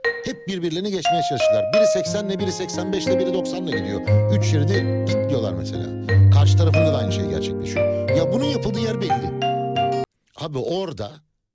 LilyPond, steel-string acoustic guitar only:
\new Staff \with { instrumentName = "Steel-string acoustic guitar" } { \time 6/8 \key f \dorian \tempo 4. = 60 << { r2. | r8 aes'8 ees'4. aes'8 | r8 f'8 c'4. f'8 | r8 f'8 bes4. f'8 |
r8 bes'8 bes4. g'16 bes'16 | } \\ { r2. | f4. c'4. | aes,4. aes4. | g,4. g4. |
c4. g4. | } >> }